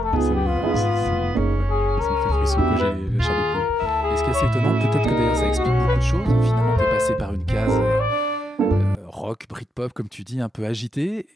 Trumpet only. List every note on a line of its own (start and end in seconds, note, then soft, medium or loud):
0.03 0.17 A4 medium
0.16 0.33 G#4 medium
0.34 0.48 G4 medium
0.46 0.63 F4 medium
0.64 1.32 F4 medium
1.70 2.01 G#4 medium
1.99 2.34 A#4 medium
2.32 2.51 G#4 medium
2.50 2.78 G4 medium
2.79 2.89 B4 medium
3.25 3.56 G#4 medium
3.54 3.88 A#4 medium
3.86 4.02 A4 medium
4.03 4.30 G#4 medium
4.34 4.43 C#5 loud
4.78 5.10 G#4 medium
5.08 5.39 A#4 medium
5.37 5.54 G#4 medium
5.56 5.83 F#4 medium
5.87 5.93 B4 medium
6.49 6.62 A4 medium
6.61 6.77 A#4 medium
6.78 7.16 C5 medium
7.68 7.83 A#4 medium
7.81 8.01 C5 medium
8.00 8.41 D5 medium